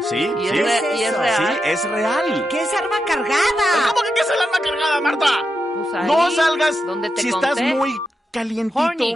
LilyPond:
<<
  \new Staff \with { instrumentName = "Flute section" } { \time 4/4 \key bes \lydian \tempo 4 = 119 f''8 bes''8 aes''8 g''4. f''4 | f''8 g''8 aes''2 f''8 e''8~ | e''4 d''4 g''2 | f''4 bes''8 a''8 bes''4 d'''4 | }
  \new Staff \with { instrumentName = "Clarinet" } { \time 4/4 \key bes \lydian aes'4. bes'8 c''4 d''4 | c''4. bes'8 aes'2 | bes'8 a'8 g'8. f'16 d'16 g'8. f'8. e'16 | f'2.~ f'8 r8 | }
  \new Staff \with { instrumentName = "Cor anglais" } { \time 4/4 \key bes \lydian f'1~ | f'2. aes'4 | bes'1~ | bes'2.~ bes'8 r8 | }
>>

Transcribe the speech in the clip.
Sí, ¿Y sí. es, re- ¿Qué es y es eso? real? Sí, es real. ¿Qué es arma cargada? ¿Cómo que qué es el arma cargada, Marta? Pues ahí, no salgas donde te si conté. estás muy calientito, Horny.